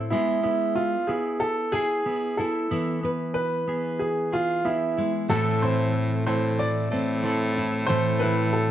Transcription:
Already playing: nylon-string guitar A2 C4 E4 A4, clean electric guitar C4 E4 A4
0.10 nylon-string guitar G#3, clean electric guitar B3 G#4, upright piano E4
0.43 clean electric guitar B3, upright piano E4
0.76 upright piano F4
1.07 clean electric guitar B3 E4, upright piano G#4
1.40 upright piano A4
1.72 nylon-string guitar E4, upright piano G#4, clean electric guitar G#4
2.06 clean electric guitar B3 E4
2.37 clean electric guitar E4, nylon-string guitar E4, upright piano A4
2.71 nylon-string guitar E3 E4, clean electric guitar B3
3.03 clean electric guitar B3, nylon-string guitar B4
3.34 upright piano B4
3.68 clean electric guitar B3 G#4
3.99 upright piano G#4
4.32 upright piano F4, clean electric guitar G#4
4.65 clean electric guitar B3 E4 G#4, upright piano E4
4.97 nylon-string guitar G#3, clean electric guitar E4
5.29 baritone saxophone A2, nylon-string guitar A2 A3 C4 E4, clean electric guitar E3 A4, upright piano A4
5.62 clean electric guitar C4, nylon-string guitar E4, upright piano C5
6.26 baritone saxophone A2, clean electric guitar C4 E4 A4, upright piano C5
6.59 upright piano D5
6.91 baritone saxophone A2, nylon-string guitar C4, clean electric guitar A4
7.24 clean electric guitar C4 E4 A4
7.56 clean electric guitar E4, nylon-string guitar E4
7.87 baritone saxophone A2, nylon-string guitar A2 E4, clean electric guitar E3 A4, upright piano C5
8.20 clean electric guitar C4, nylon-string guitar E4, upright piano B4
8.53 upright piano A4

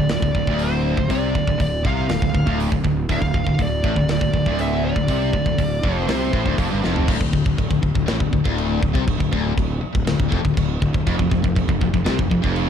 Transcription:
Already playing: lead electric guitar D5
0.00 distorted electric guitar D2
0.09 fingered electric bass D1, distorted electric guitar D2, lead electric guitar D5, snare, open hi-hat
0.22 fingered electric bass D1, distorted electric guitar D2, kick
0.35 fingered electric bass D1, distorted electric guitar D2, kick
0.47 fingered electric bass D1, distorted electric guitar D2, kick
0.59 open hi-hat
0.63 lead electric guitar C5
0.97 fingered electric bass D1, distorted electric guitar D2, kick
1.10 fingered electric bass C2, distorted electric guitar C3, lead electric guitar D5, kick, open hi-hat
1.35 fingered electric bass D1, distorted electric guitar D2, kick
1.47 fingered electric bass D1, distorted electric guitar D2, kick
1.59 fingered electric bass D1, distorted electric guitar D2, lead electric guitar D5, kick, open hi-hat
1.85 fingered electric bass C2, distorted electric guitar C3, lead electric guitar F5, kick
2.09 fingered electric bass D1, distorted electric guitar D2, snare, open hi-hat
2.22 fingered electric bass D1, distorted electric guitar D2, kick
2.34 fingered electric bass D1, distorted electric guitar D2, kick
2.47 fingered electric bass D1, distorted electric guitar D2, kick
2.60 open hi-hat
2.72 fingered electric bass D1, distorted electric guitar D2, kick
2.84 fingered electric bass D1, distorted electric guitar D2, kick
3.09 fingered electric bass D1, distorted electric guitar D2, lead electric guitar F5, kick, open hi-hat
3.22 fingered electric bass D1, distorted electric guitar D2, kick
3.34 fingered electric bass D1, distorted electric guitar D2, kick
3.47 fingered electric bass D1, distorted electric guitar D2, kick
3.59 fingered electric bass D1, distorted electric guitar D2, lead electric guitar D5, kick, open hi-hat
3.84 fingered electric bass A1, distorted electric guitar A2, kick
3.96 fingered electric bass D1, distorted electric guitar D2, kick
4.09 fingered electric bass D1, distorted electric guitar D2, lead electric guitar D5, snare, open hi-hat
4.21 fingered electric bass D1, distorted electric guitar D2, kick
4.34 fingered electric bass D1, distorted electric guitar D2, kick
4.46 fingered electric bass D1, distorted electric guitar D2, kick
4.59 lead electric guitar E5, open hi-hat
4.85 lead electric guitar D5
4.96 fingered electric bass D1, distorted electric guitar D2, kick
5.08 fingered electric bass C2, distorted electric guitar C3, kick, open hi-hat
5.33 fingered electric bass D1, distorted electric guitar D2, kick
5.46 fingered electric bass D1, distorted electric guitar D2, kick
5.58 fingered electric bass D1, distorted electric guitar D2, kick, open hi-hat
5.84 fingered electric bass F1, distorted electric guitar F2, kick
5.97 lead electric guitar C5
6.08 fingered electric bass C2, distorted electric guitar C3, snare, open hi-hat
6.33 fingered electric bass A1, distorted electric guitar A2, kick
6.45 fingered electric bass D1, distorted electric guitar D2, kick
6.57 fingered electric bass F1, distorted electric guitar F2, kick, open hi-hat
6.71 fingered electric bass G1, distorted electric guitar G2
6.83 fingered electric bass F1, distorted electric guitar F2, snare
6.96 floor tom
7.08 fingered electric bass D1, distorted electric guitar D2, kick, crash, china
7.21 fingered electric bass D1, distorted electric guitar D2, kick
7.33 fingered electric bass D1, distorted electric guitar D2, kick
7.46 fingered electric bass D1, distorted electric guitar D2, kick
7.58 fingered electric bass D1, distorted electric guitar D2, kick, china
7.71 fingered electric bass D1, distorted electric guitar D2, kick
7.82 fingered electric bass D1, distorted electric guitar D2, kick
7.95 fingered electric bass D1, distorted electric guitar D2, kick
8.08 fingered electric bass A1, distorted electric guitar A2, snare, china
8.20 fingered electric bass D1, distorted electric guitar D2, kick
8.33 fingered electric bass D1, distorted electric guitar D2, kick
8.45 fingered electric bass D1, distorted electric guitar D2, kick
8.58 china
8.83 fingered electric bass D1, distorted electric guitar D2, kick
8.94 fingered electric bass C2, distorted electric guitar C3, kick
9.07 fingered electric bass D1, distorted electric guitar D2, kick, china
9.20 fingered electric bass D1, distorted electric guitar D2, kick
9.32 fingered electric bass D1, distorted electric guitar D2, kick
9.57 fingered electric bass D1, distorted electric guitar D2, kick, china
9.83 muted distorted electric guitar stroke, muted fingered electric bass stroke
9.95 fingered electric bass D1, distorted electric guitar D2, kick
10.06 fingered electric bass D1, distorted electric guitar D2, snare, china
10.20 fingered electric bass D1, distorted electric guitar D2, kick
10.32 fingered electric bass F1, distorted electric guitar F2, kick
10.45 fingered electric bass D1, distorted electric guitar D2, kick
10.57 fingered electric bass D1, distorted electric guitar D2, kick, china
10.82 fingered electric bass D1, distorted electric guitar D2, kick
10.94 fingered electric bass D1, distorted electric guitar D2, kick
11.07 fingered electric bass F1, distorted electric guitar F2, kick, china
11.19 fingered electric bass F1, distorted electric guitar F2, kick
11.31 fingered electric bass F1, distorted electric guitar F2, kick
11.44 fingered electric bass F1, distorted electric guitar F2, kick
11.56 fingered electric bass F1, distorted electric guitar F2, kick, china
11.69 fingered electric bass F1, distorted electric guitar F2, kick
11.81 fingered electric bass F1, distorted electric guitar F2, kick
11.93 fingered electric bass F1, distorted electric guitar F2, kick
12.06 fingered electric bass C2, distorted electric guitar C3, snare, china
12.19 fingered electric bass F1, distorted electric guitar F2, kick
12.30 fingered electric bass F1, distorted electric guitar F2, kick
12.44 fingered electric bass F1, distorted electric guitar F2, kick
12.56 china

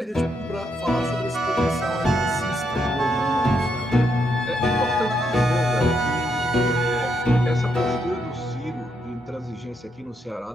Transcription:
0.14 double bass E2, nylon-string guitar B2 E3 G3 B3 E4, violin E5
0.86 double bass B1, nylon-string guitar B2 E3 G3 B3 E4, bandoneon B4 D5
1.10 bandoneon B4 E5
1.34 bandoneon D5 F#5
1.57 double bass E2, nylon-string guitar B2 E3 G3 B3 E4
1.81 bandoneon E5 G5
2.04 double bass F#1, nylon-string guitar C#3 F#3 A3 C#4 F#4, violin F#5, bandoneon F#5 A5
2.41 bandoneon D5 F#5
2.52 violin A5
2.75 double bass C#2, nylon-string guitar C#3 F#3 A3 C#4 F#4, bandoneon D5 F#5
2.99 bandoneon A4 C#5
3.44 double bass F#1, nylon-string guitar C#3 F#3 A3 C#4 F#4, violin C#6
3.91 double bass B1, nylon-string guitar B2 D#3 A3 B3 F#4, violin A5
4.62 double bass F#1, nylon-string guitar B2 D#3 A3 B3 F#4, bandoneon B4 D#5
5.10 bandoneon C#5 E5
5.16 bandoneon D#5
5.20 bandoneon C#5 E5
5.33 double bass B1, nylon-string guitar B2 D#3 A3 B3 F#4, bandoneon D#5 F#5
5.80 double bass E2, nylon-string guitar B2 E3 G3 B3 F#4, violin B5
6.29 violin B5
6.53 double bass B1, nylon-string guitar B2 E3 G3 B3 F#4
6.77 violin A5
7.02 violin G5
7.20 violin G5
7.25 double bass B1, nylon-string guitar B2 D#3 A3 B3 F#4, violin F#5
7.74 nylon-string guitar E2 B2 E3 G3 B3 F#4, double bass E2, bandoneon E5, violin G5

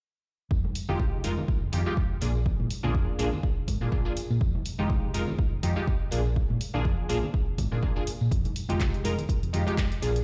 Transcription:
0.51 fingered electric bass F2, kick, tambourine
0.64 high conga
0.75 open hi-hat, tambourine
0.89 fingered electric bass F1, analog polysynth G#3 D#4 F4 G4, tambourine, low conga
0.99 fingered electric bass C2, kick, tambourine
1.24 fingered electric bass F1, analog polysynth G#3 D#4 F4 A#4, open hi-hat, tambourine, high conga
1.37 tambourine, low conga
1.48 muted fingered electric bass stroke, kick, tambourine
1.62 fingered electric bass F1
1.72 fingered electric bass F2, analog polysynth G#3 D#4 F4 G4, open hi-hat, tambourine, low conga
1.86 analog polysynth G#3 D#4 F4 G4, tambourine, high conga
1.97 kick, tambourine
2.21 fingered electric bass A#1, analog polysynth A#3 D4 F4 G#4, open hi-hat, tambourine
2.35 tambourine
2.46 kick, tambourine
2.60 fingered electric bass A#2, high conga
2.70 open hi-hat, tambourine
2.83 fingered electric bass A#1, analog polysynth A#3 D4 F4 G#4, tambourine, low conga
2.95 fingered electric bass F2, kick, tambourine
3.19 fingered electric bass A#1, analog polysynth A#3 D4 F4 G#4, open hi-hat, tambourine, high conga
3.33 tambourine, low conga
3.43 kick, tambourine
3.68 fingered electric bass G#2, kick, open hi-hat, tambourine, low conga
3.81 fingered electric bass A#2, analog polysynth A#3 D4 F4 G#4, tambourine, high conga
3.92 fingered electric bass A#1, analog polysynth A#3 D4 F4 G#4, kick, tambourine
4.05 analog polysynth A#3 D4 F4 G#4
4.17 muted fingered electric bass stroke, open hi-hat, tambourine
4.30 fingered electric bass A#2, tambourine
4.41 fingered electric bass F2, kick, tambourine
4.55 high conga
4.65 open hi-hat, tambourine
4.79 fingered electric bass F1, analog polysynth G#3 D#4 F4 G4, tambourine, low conga
4.90 fingered electric bass C2, kick, tambourine
5.14 fingered electric bass F1, analog polysynth G#3 D#4 F4 A#4, open hi-hat, tambourine, high conga
5.27 tambourine, low conga
5.38 muted fingered electric bass stroke, kick, tambourine
5.52 fingered electric bass F1
5.63 fingered electric bass F2, analog polysynth G#3 D#4 F4 G4, open hi-hat, tambourine, low conga
5.76 analog polysynth G#3 D#4 F4 G4, tambourine, high conga
5.87 kick, tambourine
6.11 fingered electric bass A#1, analog polysynth A#3 D4 F4 G#4, open hi-hat, tambourine
6.26 tambourine
6.36 kick
6.50 fingered electric bass A#2, high conga
6.61 open hi-hat, tambourine
6.74 fingered electric bass A#1, analog polysynth A#3 D4 F4 G#4, tambourine, low conga
6.84 fingered electric bass F2, kick, tambourine
7.09 fingered electric bass A#1, analog polysynth A#3 D4 F4 G#4, open hi-hat, tambourine, high conga
7.23 tambourine, low conga
7.34 kick, tambourine
7.58 fingered electric bass G#2, kick, open hi-hat, tambourine, low conga
7.72 fingered electric bass A#2, analog polysynth A#3 D4 F4 G#4, tambourine, high conga
7.82 fingered electric bass A#1, analog polysynth A#3 D4 F4 G#4, kick, tambourine
7.96 analog polysynth A#3 D4 F4 G#4
8.07 muted fingered electric bass stroke, open hi-hat, tambourine
8.21 fingered electric bass A#2, tambourine
8.31 fingered electric bass F2, kick, closed hi-hat, tambourine
8.45 closed hi-hat, high conga
8.56 open hi-hat, tambourine
8.69 fingered electric bass F1, analog polysynth G#3 D#4 F4 G4, closed hi-hat, tambourine, low conga
8.80 fingered electric bass C2, kick, clap, closed hi-hat, tambourine
8.94 closed hi-hat
9.04 fingered electric bass F1, analog polysynth G#3 D#4 F4 A#4, open hi-hat, tambourine, high conga
9.18 closed hi-hat, tambourine, low conga
9.28 kick, closed hi-hat, tambourine
9.43 fingered electric bass F1, closed hi-hat
9.53 fingered electric bass F2, analog polysynth G#3 D#4 F4 G4, open hi-hat, tambourine, low conga
9.67 analog polysynth G#3 D#4 F4 G4, closed hi-hat, tambourine, high conga
9.78 kick, clap, closed hi-hat, tambourine
9.92 closed hi-hat
10.02 fingered electric bass A#1, analog polysynth A#3 D4 F4 G#4, open hi-hat, tambourine
10.16 closed hi-hat, tambourine

